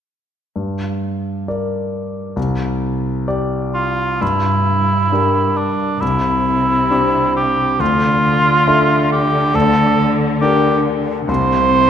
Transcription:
0.56 G2
1.48 A#4 D5
2.36 C2
3.28 G4 D5
3.74 F4
4.20 G2 E4
5.12 D4 G4 A#4
5.57 D4
6.00 C2 C3 E4
6.91 D4 G4 C5
7.37 G4
7.79 D2 D3 F4
8.67 D4 A4 E5
9.12 G4
9.54 D2 A4
10.41 D4 G4 A#4
11.28 C2 C3 C5

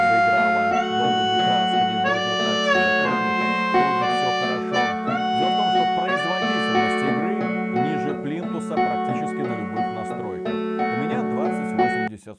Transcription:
Already playing: F#3 A3 F#4 F5
0.03 D2
0.37 A3
0.71 F#4 F#5
1.04 D3
1.39 F#3
1.73 F#4
2.05 D2 D5
2.39 A3
2.70 C#5
2.75 F#4
3.06 D3 C5
3.41 F#3
3.74 F#4
4.03 D5
4.09 D2
4.42 A3
4.73 F#4 D5
5.07 D3 F#5
5.42 F#3
5.75 F#4
6.08 D2 D5
6.42 A3
6.75 F#4
7.07 D3
7.41 F#3
7.76 F#4
8.09 D2
8.42 A3
8.77 F#4
9.09 D3
9.44 F#3
9.76 F#4
10.10 D2
10.45 A3
10.79 F#4
11.12 D3
11.45 F#3
11.79 F#4

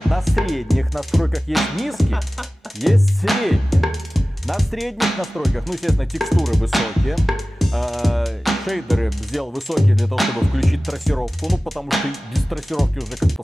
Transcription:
0.06 G1
0.27 G1, closed hi-hat
0.38 cross-stick
0.49 closed hi-hat
0.70 C2, closed hi-hat
0.92 D2, closed hi-hat
0.97 closed hi-hat
1.03 closed hi-hat
1.08 closed hi-hat
1.14 C2, closed hi-hat
1.35 closed hi-hat
1.56 snare, clap, closed hi-hat
1.78 closed hi-hat
2.00 C2, closed hi-hat
2.22 closed hi-hat
2.27 closed hi-hat
2.32 closed hi-hat
2.38 closed hi-hat
2.43 closed hi-hat
2.65 closed hi-hat
2.70 closed hi-hat
2.76 closed hi-hat
2.81 closed hi-hat
2.86 G2, closed hi-hat
3.08 closed hi-hat
3.29 snare, clap, closed hi-hat
3.51 C2
3.72 D#2, closed hi-hat
3.83 cross-stick
3.94 closed hi-hat
4.00 closed hi-hat
4.05 closed hi-hat
4.10 closed hi-hat
4.16 F1, closed hi-hat
4.37 F2, closed hi-hat
4.43 closed hi-hat
4.48 closed hi-hat
4.54 closed hi-hat
4.59 D#1, closed hi-hat
4.81 closed hi-hat
5.02 snare, clap, closed hi-hat
5.24 closed hi-hat
5.45 F1, closed hi-hat
5.67 closed hi-hat
5.72 closed hi-hat
5.78 closed hi-hat
5.83 closed hi-hat
5.88 G1, closed hi-hat
6.10 closed hi-hat
6.15 closed hi-hat
6.21 cross-stick, closed hi-hat
6.26 closed hi-hat
6.32 D2, closed hi-hat
6.39 closed hi-hat
6.46 closed hi-hat
6.53 G1, closed hi-hat
6.74 snare, clap, closed hi-hat
6.96 G1
7.18 G1, closed hi-hat
7.29 cross-stick
7.39 closed hi-hat
7.61 C2, closed hi-hat, crash
7.83 D2, closed hi-hat
7.88 closed hi-hat
7.93 closed hi-hat
7.99 closed hi-hat
8.04 C2, closed hi-hat
8.26 closed hi-hat
8.47 snare, clap, closed hi-hat
8.69 closed hi-hat
8.90 C2, closed hi-hat
9.12 closed hi-hat
9.18 closed hi-hat
9.23 closed hi-hat
9.28 closed hi-hat
9.34 closed hi-hat
9.55 closed hi-hat
9.61 closed hi-hat
9.66 closed hi-hat
9.72 closed hi-hat
9.77 G2, closed hi-hat
9.99 closed hi-hat
10.20 snare, clap, closed hi-hat
10.42 C2
10.63 D#2, closed hi-hat
10.85 closed hi-hat
10.90 closed hi-hat
10.96 closed hi-hat
11.01 closed hi-hat
11.06 F1, closed hi-hat
11.28 F2, closed hi-hat
11.33 closed hi-hat
11.39 closed hi-hat
11.44 closed hi-hat
11.50 D#1, closed hi-hat
11.71 closed hi-hat
11.92 snare, clap, closed hi-hat
12.14 closed hi-hat
12.36 F1, closed hi-hat
12.57 closed hi-hat
12.63 closed hi-hat
12.68 closed hi-hat
12.74 closed hi-hat
12.79 G1, closed hi-hat
13.01 closed hi-hat
13.06 closed hi-hat
13.11 closed hi-hat
13.17 closed hi-hat
13.22 D2, closed hi-hat
13.29 closed hi-hat

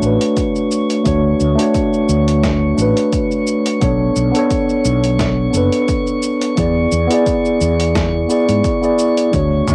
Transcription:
Already playing: F#4 C#5 C#6
0.00 A1 A3 D4 F#4, cabasa
0.06 B4
0.21 closed hi-hat, cabasa
0.37 kick, closed hi-hat, cabasa
0.56 cabasa
0.71 cabasa
0.90 closed hi-hat, cabasa
1.04 D2 A3 D4 F#4 C#5, kick, closed hi-hat, cabasa
1.40 D2, cabasa
1.55 A3 D4, closed hi-hat, cabasa
1.60 F#4 C#5
1.74 kick, closed hi-hat, cabasa
1.93 cabasa
2.09 D2, cabasa
2.28 closed hi-hat, cabasa
2.44 kick, snare, closed hi-hat, cabasa
2.75 A1 A3 D4, cabasa
2.79 F#4 B4
2.97 closed hi-hat, cabasa
3.13 kick, closed hi-hat, cabasa
3.31 cabasa
3.47 cabasa
3.66 closed hi-hat, cabasa
3.80 B1 B3 D4 A4 C#5, kick, closed hi-hat, cabasa
4.16 B1, cabasa
4.32 B3 D4, closed hi-hat, cabasa
4.36 A4 C#5
4.50 kick, closed hi-hat, cabasa
4.69 cabasa
4.85 B1, cabasa
5.04 closed hi-hat, cabasa
5.19 kick, snare, closed hi-hat, cabasa
5.50 F#1 B3 D4, cabasa
5.55 A4 B4
5.72 closed hi-hat, cabasa
5.88 kick, closed hi-hat, cabasa
6.07 cabasa
6.22 cabasa
6.41 closed hi-hat, cabasa
6.56 E2 B3 E4 G#4 D5, kick, closed hi-hat, cabasa
6.92 E2, cabasa
7.07 B3 E4, closed hi-hat, cabasa
7.12 G#4 D5
7.26 kick, closed hi-hat, cabasa
7.45 cabasa
7.61 E2, cabasa
7.80 closed hi-hat, cabasa
7.95 kick, snare, closed hi-hat, cabasa
8.28 B3 E4 G#4 D5, cabasa
8.49 G#2, closed hi-hat, cabasa
8.64 kick, closed hi-hat, cabasa
8.81 B3 E4 G#4 D5, cabasa
8.99 cabasa
9.17 closed hi-hat, cabasa
9.32 D2 A3 D4 F#4 C#5, kick, closed hi-hat, cabasa
9.68 D2, mid tom, cabasa

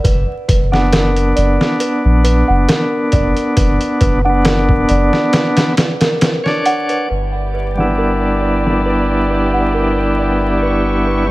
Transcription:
0.04 F#1 B4, kick, closed hi-hat
0.48 F#1 B4, kick, closed hi-hat
0.72 D4 F#5, snare
0.76 B3
0.93 A#4, snare, closed hi-hat
1.16 closed hi-hat
1.36 F#1 D5, closed hi-hat
1.61 snare
1.80 B4, closed hi-hat
2.05 A#1
2.24 B4, closed hi-hat
2.48 F#1 F#5
2.68 A#4, snare, closed hi-hat
3.12 F#1 D5, kick, closed hi-hat
3.37 closed hi-hat
3.56 F#1 B4, kick, closed hi-hat
3.81 closed hi-hat
4.01 F#1 B4, kick, closed hi-hat
4.25 D4 F#5
4.30 B3
4.45 A#4, snare, closed hi-hat
4.69 kick
4.89 F#1 D5, closed hi-hat
5.13 snare
5.33 B4, snare, closed hi-hat
5.57 snare, closed hi-hat
5.77 B4, snare, closed hi-hat
6.01 A#4, snare, closed hi-hat
6.21 B4, snare, closed hi-hat
6.44 D4 C#5, snare
6.48 D5
6.66 F#5, closed hi-hat
6.89 B4, closed hi-hat
7.08 G1 B3 E4 G4 B4 D5, closed hi-hat
7.54 B4, closed hi-hat
7.75 G3 D4 F#5, snare
7.80 B3 E4
7.98 A#4, closed hi-hat
8.42 D5, closed hi-hat
8.66 snare
8.86 B4, closed hi-hat
9.30 B4, closed hi-hat
9.54 F#5
9.74 A#4, closed hi-hat
10.18 D5, closed hi-hat
10.63 B4 C#6, closed hi-hat
11.07 B4
11.27 G3

